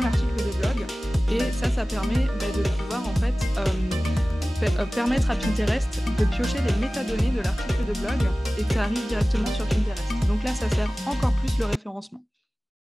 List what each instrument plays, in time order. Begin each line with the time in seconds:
Already playing: analog synth pad D#4 C5 F5 A#5, ambient pad C5, string machine D#5 D#6
0.01 sub bass C2, synth stab F3 D#4 D5, snare, closed hi-hat, high conga, high woodblock
0.13 synth stab D#3 C4 A#4, ambient pad A#3 D#4 G4, analog synth pad D#4, string machine D#4 D#6, tine electric piano G4 A#4, kick, closed hi-hat, ride
0.38 synth stab D#3 C4 A#4, closed hi-hat, open hi-hat, ride, muted conga
0.52 sub bass C2, closed hi-hat
0.63 synth stab D#3 C4 A4, kick, snare, closed hi-hat, ride
0.77 closed hi-hat, muted conga, high woodblock
0.89 tine electric piano G4 A#4, snare, closed hi-hat, open hi-hat, ride
1.02 sub bass G1, snare, closed hi-hat
1.14 kick, closed hi-hat, ride
1.21 analog synth pad G5
1.27 tine electric piano G4 A#4, snare, muted conga, low conga
1.39 sub bass G1, synth stab D#3 C4 D5, closed hi-hat, open hi-hat, ride
1.53 closed hi-hat
1.64 kick, snare, closed hi-hat, ride, muted conga
1.78 closed hi-hat
1.90 sub bass G1, closed hi-hat, open hi-hat, ride
2.03 closed hi-hat, high conga, high woodblock
2.14 synth stab D#3 C4 A#4, ambient pad D#5, kick, closed hi-hat, ride, muted conga
2.29 tine electric piano A#4 D5
2.40 synth stab D#3 C4 D5, snare, closed hi-hat, open hi-hat, ride
2.54 sub bass C2, tine electric piano A#4 D5, closed hi-hat, muted conga
2.65 synth stab D#3 C4 A#4, kick, snare, closed hi-hat, open hi-hat, ride
2.79 tine electric piano G4 A#4, high woodblock
2.91 closed hi-hat, open hi-hat, ride, low conga
3.04 sub bass G1, snare, closed hi-hat, muted conga
3.16 kick, closed hi-hat, ride, low conga
3.41 synth stab D#3 C4 C5, kick, closed hi-hat, open hi-hat, ride, muted conga
3.54 snare, closed hi-hat
3.66 sub bass A#1, kick, snare, closed hi-hat, ride
3.79 low conga
3.91 sub bass D#2, synth stab D#3 C4 D5, closed hi-hat, open hi-hat, ride, muted conga, high conga
4.04 synth stab D#3 C4 D5, snare, closed hi-hat, high conga, high woodblock
4.16 synth stab F3 D4 G4, ambient pad G3 F4 D#5, tine electric piano A#4 D5, kick, closed hi-hat, ride
4.30 muted conga
4.41 synth stab F3 D4 G4, closed hi-hat, open hi-hat, ride
4.55 sub bass D#2, closed hi-hat
4.67 synth stab F3 D4 F4, kick, snare, closed hi-hat, ride
4.81 closed hi-hat, muted conga, high woodblock
4.92 tine electric piano A#4 D5, closed hi-hat, open hi-hat, ride
5.03 sub bass D#1, analog synth pad F5, snare, closed hi-hat
5.17 kick, closed hi-hat, ride, muted conga
5.31 tine electric piano A#4 D5, snare, low conga
5.42 sub bass A#1, synth stab F3 D4 C5, closed hi-hat, open hi-hat, ride
5.56 closed hi-hat
5.67 kick, snare, closed hi-hat, ride, muted conga
5.82 closed hi-hat
5.93 sub bass A#1, closed hi-hat, open hi-hat, ride
6.06 closed hi-hat, muted conga, high conga, high woodblock
6.18 synth stab F3 D4 G4, ambient pad D#5, kick, closed hi-hat, ride
6.32 tine electric piano D5 F5
6.43 synth stab F3 D4 C5, snare, closed hi-hat, open hi-hat, ride
6.57 sub bass D#2, tine electric piano D5 F5, closed hi-hat, muted conga
6.68 synth stab F3 D4 G4, kick, snare, closed hi-hat, open hi-hat, ride
6.82 tine electric piano D#5 G5, high woodblock
6.93 closed hi-hat, open hi-hat, ride, muted conga, low conga
7.07 sub bass D#1, snare, closed hi-hat
7.19 kick, snare, closed hi-hat, ride, low conga
7.44 sub bass D#1, kick, closed hi-hat, open hi-hat, ride, muted conga
7.58 synth stab F3 D4 A#4, snare, closed hi-hat
7.69 synth stab F3 D4 A#4, kick, snare, closed hi-hat, ride
7.83 muted conga, low conga
7.94 closed hi-hat, open hi-hat, ride, high conga
8.08 sub bass C2, snare, closed hi-hat, high conga, high woodblock
8.20 synth stab D#3 C4 A#4, ambient pad A#3 G4 C5, tine electric piano G4 A#4, string machine G5 G6, kick, closed hi-hat, ride
8.36 analog synth pad C5
8.45 synth stab D#3 C4 A#4, closed hi-hat, open hi-hat, ride, muted conga
8.50 analog synth pad A#5
8.59 sub bass C2, closed hi-hat
8.70 synth stab D#3 C4 A4, kick, snare, closed hi-hat, ride
8.84 closed hi-hat, muted conga, high woodblock
8.96 tine electric piano G4 A#4, snare, closed hi-hat, open hi-hat, ride
9.09 sub bass G1, snare, closed hi-hat
9.21 kick, closed hi-hat, ride
9.34 tine electric piano G4 A#4, snare, muted conga, low conga
9.45 sub bass G1, synth stab D#3 C4 D5, closed hi-hat, open hi-hat, ride
9.60 closed hi-hat
9.71 kick, snare, closed hi-hat, ride, muted conga
9.85 closed hi-hat
9.97 sub bass G1, closed hi-hat, open hi-hat, ride
10.10 closed hi-hat, high conga, high woodblock
10.21 kick, closed hi-hat, ride
10.47 snare, closed hi-hat, open hi-hat, ride
10.60 sub bass C2, closed hi-hat, muted conga
10.72 kick, snare, closed hi-hat, open hi-hat, ride
10.86 high woodblock
10.97 closed hi-hat, open hi-hat, ride, low conga
11.11 sub bass G1, snare, closed hi-hat, muted conga
11.22 kick, closed hi-hat, ride, low conga
11.48 kick, closed hi-hat, open hi-hat, ride, muted conga
11.61 snare, closed hi-hat